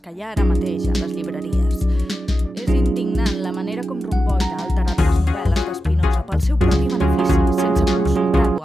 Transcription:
0.36 F#3 C#4 D#4 F4 G#4, kick, closed hi-hat
0.55 closed hi-hat
0.66 closed hi-hat
0.84 kick, closed hi-hat
0.95 snare, closed hi-hat
1.14 closed hi-hat
1.24 closed hi-hat
1.42 closed hi-hat
1.53 kick, closed hi-hat
1.71 closed hi-hat
1.81 kick, closed hi-hat
2.00 closed hi-hat
2.10 snare, closed hi-hat
2.28 kick, snare, closed hi-hat
2.39 closed hi-hat
2.57 snare, closed hi-hat
2.67 F#3 C#4 D#4 F4 G#4, kick, closed hi-hat
2.86 closed hi-hat
2.96 closed hi-hat
3.15 kick, closed hi-hat
3.26 snare, closed hi-hat
3.44 closed hi-hat
3.54 closed hi-hat
3.72 closed hi-hat
3.83 closed hi-hat
4.01 closed hi-hat
4.11 F#5, kick, closed hi-hat
4.29 kick, closed hi-hat
4.40 A#5, snare, closed hi-hat
4.58 snare, closed hi-hat
4.69 kick, closed hi-hat
4.88 snare, closed hi-hat
4.98 D#2 C#4 F4 F#4 G#4, kick, closed hi-hat, crash
5.16 closed hi-hat
5.27 C#4 F4 F#4 G#4, closed hi-hat
5.45 F#2, kick, closed hi-hat
5.56 C#4 F4 F#4 G#4, snare, closed hi-hat
5.74 closed hi-hat
5.85 D#2, closed hi-hat
6.03 C#4 F4 F#4 G#4, kick, closed hi-hat
6.13 closed hi-hat
6.32 D#2, closed hi-hat
6.43 kick, closed hi-hat
6.61 F#2 F#3 C#4 F4 F#4 G#4, kick, closed hi-hat
6.71 C#2, snare, closed hi-hat
6.90 snare, closed hi-hat
7.00 D2 F#3 C#4 F4 F#4 G#4, closed hi-hat
7.18 F#3 C#4 F4 G#4, closed hi-hat
7.29 D#2 C#4 F4 F#4 G#4, kick, closed hi-hat
7.47 closed hi-hat
7.58 F#3 C#4 F4 F#4 G#4, closed hi-hat
7.76 D#2, kick, closed hi-hat
7.87 C#4 F4 F#4 G#4, snare, closed hi-hat
8.05 C#2, closed hi-hat
8.15 F#3 C#4 F4 G#4, closed hi-hat
8.34 C#2 F#3 C#4 F4 F#4 G#4, kick, closed hi-hat
8.44 closed hi-hat

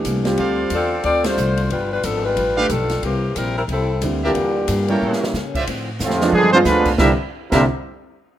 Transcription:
Already playing: E3 A3 D4 G4
0.04 C2 C3 G3 A#3 E4, kick, hi-hat pedal, ride
0.25 G3 C4 F4 G4, snare, ride
0.37 D2 D3 A3 C4 F4 A4 C5 D5 F5, kick, ride
0.70 E2 D3 A3 C4 F4 A4, kick, hi-hat pedal, ride
0.74 C4 D4 F4
1.04 D2 D3 A3 C4 F4 A4 D5, kick, ride
1.24 G3 A3 C4 D4 F4 A4 C5, snare, ride
1.37 C2 D3 A3 C4 F4, hi-hat pedal
1.57 ride
1.70 G1 G2 F3 G3 B3 D4 F4 B4, kick, ride
1.92 G3 D4 F4 B4
2.03 G#1 G2 F3 B3 D4 A4, kick, hi-hat pedal, ride
2.24 G3 D4 F4 B4
2.36 A1 G2 F3 B3 D4, kick, ride
2.57 A3 D4 G4 B4 D5 F5
2.69 B1 G2 F3 G3 B3 D4 F4 A4, kick, hi-hat pedal, ride
2.89 snare, ride
3.02 C2 C3 E3 G3 A#3 C4 E4 G4, kick, ride
3.36 A#1 C3 G3 A#3 C4 E4 A#4, kick, hi-hat pedal, ride
3.56 G3 C4 E4 A#4
3.67 C2 C3 G3 A#3 C4 E4 A4, kick, ride
4.01 D2 C3 D3 G3 A#3 C4 E4, kick, hi-hat pedal, ride
4.23 A#2 D3 E3 G3 A#3 D4 G4 A#4 D5 E5
4.35 E2 E3 A#3 D4 G4, kick, ride
4.68 G2 E3 A#3 D4 G4, kick, hi-hat pedal, ride
4.88 G3 A#3 C#4 E4 A4 A#4 C#5 G5, ride
5.01 A2 G3 A#3 C#4
5.13 snare
5.24 snare
5.34 A2 C#3 G3 A#3 C#4, snare, hi-hat pedal
5.55 F4 C5 D5 E5, kick, crash
5.67 A2 D3 F3 C4 E4, kick, ride
5.99 F2 D3 F3 C4 E4, snare, hi-hat pedal
6.04 A2 C3 F3 A3 C4 F4
6.10 snare
6.21 F3 G#3 B3 D4, snare
6.32 G2 D3 F3 G3 G#3 B3 D4 F4 G#4, high tom
6.43 high tom
6.53 F3 G#3 B3 C4 D4 F4 C5, high tom
6.65 D2 D3 F3 G3 G#3 B3 D4 F4 G#4 B4, snare, hi-hat pedal
6.85 kick, crash
6.98 C2 C3 D3 G3 A#3 C4 D4 E4 G4 A4 A#4 E5, kick, snare
7.50 C2 C3 D3 G3 A#3 C4 D4 E4 G4 A4 A#4 E5, kick, snare, crash

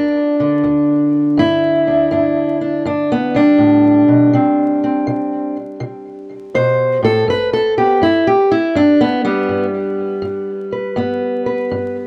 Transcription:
Already playing: D2 D4
0.40 D3
0.63 D2
1.37 G2 E4
1.87 D4
2.11 G2 D4
2.61 D4
2.85 G2 D4
3.12 B3
3.35 G3 D4
3.58 A2
4.08 B2
4.33 C3 C4
4.84 C4
5.07 C3
5.80 C3
6.54 B2 C5
7.03 A2 A4
7.28 G2 B4
7.53 A4
7.78 B3 G4
8.02 G2 E4
8.27 G4
8.51 E4
8.75 G2 D4
9.01 B3
9.25 G3 B3
9.49 G2
10.22 G2
10.72 B4
10.96 G2 B3
11.46 B4
11.71 G2

